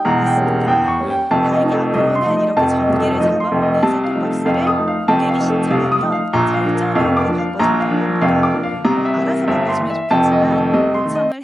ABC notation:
X:1
M:2/4
L:1/8
Q:1/4=95
K:Fmix
V:1 name="Grand piano"
(3b g B (3g ^c' g | (3a e A (3e c' e | (3a e A (3e c' e | (3a f A (3f e' f |
(3a f A (3f e' f | (3b f B (3f d' f | (3b f B (3f d' f | (3b =e B (3e c' e |
(3a e A (3e c' e |]
V:2 name="Grand piano" clef=bass
[=E,,,=E,,] [G,B,^C] [E,,=E,] [G,B,C] | [F,,,F,,] [F,A,E] [C,,C,] [F,A,E] | [F,,,F,,] [C,,,C,,] [F,A,E] [F,,,F,,] | [C,,C,] [F,A,E] [F,,,F,,] [F,A,E] |
[F,,,F,,] [F,A,E] [C,,C,] [F,A,E] | [B,,,B,,] [F,B,D] [F,,,F,,] [F,B,D] | [B,,,B,,] [F,B,D] [F,,,F,,] [F,B,D] | [C,,C,] [=E,B,] [G,,,G,,] [E,B,] |
[F,,,F,,] [E,A,] [C,,C,] [E,A,] |]